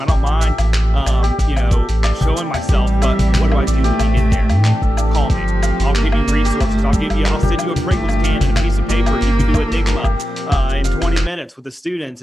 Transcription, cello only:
2.69 3.68 G3 loud
3.66 4.97 A3 loud
5.31 5.92 F3 loud
5.95 6.05 A#3 loud
6.03 6.11 A3 medium
6.10 6.62 A#3 loud
6.61 6.96 A3 loud
6.94 7.59 G3 medium
7.91 8.52 A3 loud
8.88 10.15 A#3 loud

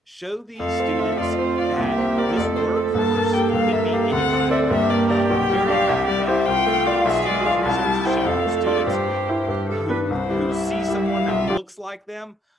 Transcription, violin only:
0.58 1.00 F5 soft
0.99 1.19 E5 soft
1.18 1.38 D5 soft
1.38 1.58 C5 soft
1.58 1.78 D5 soft
1.79 2.20 E5 soft
2.18 2.36 D5 soft
2.36 2.44 D5 soft
2.56 2.64 C5 soft
2.76 2.84 A4 soft
2.95 3.35 A5 soft
3.33 3.51 G5 soft
3.52 3.74 F5 medium
3.72 3.94 E5 soft
3.92 4.12 F5 soft
4.12 4.50 F#5 medium
4.52 4.59 E5 soft
4.69 4.91 E5 medium
4.89 5.08 D5 medium
5.09 5.27 A#4 medium
5.28 5.67 G5 medium
5.68 5.90 F5 medium
5.89 6.07 E5 medium
6.08 6.26 D5 medium
6.27 6.47 E5 medium
6.46 6.88 G5 medium
6.86 7.07 F5 medium
7.05 7.27 E5 medium
7.26 7.45 D5 medium
7.45 7.53 F5 medium
7.64 8.06 A5 medium
8.05 8.28 G5 medium
8.26 8.66 F5 soft
8.67 8.87 D5 soft
8.87 9.48 C5 soft
10.09 10.52 C5 soft
10.50 10.69 E5 soft
10.70 11.08 E5 soft
11.08 11.30 F5 soft
11.28 11.49 E5 medium
11.47 11.58 D5 soft

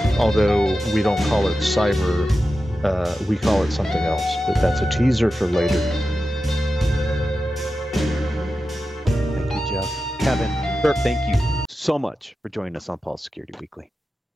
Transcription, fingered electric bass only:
0.05 1.13 D2 medium
1.17 1.88 D2 medium
1.92 2.27 D2 medium
2.30 3.39 D2 medium
3.42 4.51 D2 medium
4.56 5.64 D2 medium
5.69 6.40 D2 medium
6.44 6.78 D2 medium
6.81 7.90 D2 medium
7.94 9.03 D2 medium
9.07 10.16 C2 medium
10.21 10.92 C2 medium
10.96 11.31 C2 medium
11.34 11.65 C2 medium

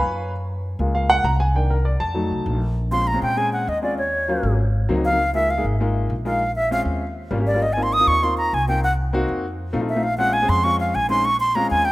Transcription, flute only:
2.92 3.09 C6 medium
3.07 3.22 A#5 medium
3.23 3.39 G5 medium
3.37 3.52 G#5 medium
3.53 3.70 F#5 medium
3.69 3.82 D#5 medium
3.83 3.97 D5 medium
3.98 4.55 C#5 medium
5.05 5.33 F5 medium
5.34 5.52 E5 medium
5.50 5.65 F5 medium
6.26 6.54 F5 medium
6.56 6.70 E5 medium
6.72 6.81 F5 medium
7.47 7.64 D5 medium
7.62 7.74 D#5 medium
7.73 7.84 G#5 medium
7.83 7.95 C6 medium
7.93 8.09 D#6 loud
8.08 8.25 C#6 loud
8.23 8.37 C6 medium
8.38 8.56 A#5 medium
8.54 8.68 G#5 medium
8.68 8.82 G5 medium
8.84 8.92 F#5 medium
9.89 10.05 E5 medium
10.03 10.17 F5 medium
10.18 10.35 F#5 loud
10.33 10.51 G#5 loud
10.49 10.65 C6 loud
10.64 10.79 C#6 loud
10.80 10.96 F5 medium
10.95 11.09 G#5 loud
11.10 11.27 C6 loud
11.25 11.39 C#6 loud
11.40 11.57 C6 loud
11.55 11.70 A#5 medium
11.70 11.87 G#5 loud
11.85 11.91 G5 medium

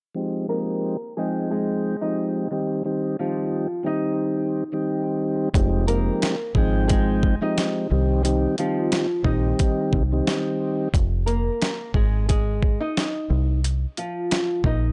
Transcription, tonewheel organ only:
0.15 0.46 F3 medium
0.15 0.47 G#3 medium
0.15 0.47 C4 medium
0.15 0.47 D#4 medium
0.15 0.47 G4 medium
0.48 0.96 F3 medium
0.48 0.97 G#3 medium
0.48 0.97 C4 medium
0.48 0.97 D#4 medium
0.48 0.97 G4 loud
1.17 1.95 F3 medium
1.17 1.96 G#3 medium
1.17 1.96 C4 medium
1.17 1.96 D#4 medium
1.17 1.96 G5 loud
2.02 2.47 F3 medium
2.02 2.48 G#3 medium
2.02 2.48 C4 medium
2.02 2.48 D#4 medium
2.02 2.48 G4 loud
2.51 2.82 D#3 medium
2.51 2.82 G3 medium
2.51 2.83 C4 medium
2.51 2.83 D#4 medium
2.51 2.83 G4 loud
2.84 3.16 D#3 loud
2.84 3.16 G3 medium
2.84 3.16 C4 medium
2.84 3.17 D#4 medium
2.84 3.17 G4 loud
3.19 3.67 D#3 medium
3.19 3.67 G3 medium
3.19 3.67 C4 medium
3.19 3.67 D#4 medium
3.19 3.68 G4 loud
3.83 4.63 D#3 medium
3.83 4.63 G3 medium
3.83 4.64 C4 medium
3.83 4.64 D#4 medium
3.83 4.64 G4 loud
4.72 5.49 D#3 loud
4.72 5.49 G3 medium
4.72 5.49 C4 medium
4.72 5.49 D#4 medium
4.72 5.50 G4 loud
5.54 5.86 F3 medium
5.54 5.86 G#3 medium
5.54 5.86 C4 medium
5.54 5.86 D#4 medium
5.54 5.86 G4 loud
5.87 6.35 F3 medium
5.87 6.36 G#3 medium
5.87 6.36 C4 medium
5.87 6.36 D#4 medium
5.87 6.36 G4 loud
6.57 7.35 F3 medium
6.57 7.35 G#3 medium
6.57 7.35 C4 medium
6.57 7.35 D#4 medium
6.57 7.36 G5 loud
7.41 7.87 F3 medium
7.41 7.87 G#3 medium
7.41 7.87 C4 medium
7.41 7.87 D#4 medium
7.41 7.88 G4 loud
7.90 8.22 D#3 loud
7.90 8.22 G3 medium
7.90 8.22 C4 medium
7.90 8.22 D#4 medium
7.90 8.23 G4 loud
8.23 8.55 D#3 loud
8.23 8.55 G3 medium
8.23 8.56 C4 medium
8.23 8.56 D#4 medium
8.23 8.56 G4 loud
8.58 9.06 D#3 loud
8.58 9.06 G3 medium
8.58 9.06 C4 medium
8.58 9.07 D#4 medium
8.58 9.07 G4 loud
9.22 10.02 D#3 medium
9.22 10.03 G3 medium
9.22 10.03 C4 medium
9.22 10.03 D#4 medium
9.22 10.03 G4 loud
10.12 10.88 D#3 loud
10.12 10.88 G3 medium
10.12 10.88 C4 medium
10.12 10.89 D#4 medium
10.12 10.89 G4 loud

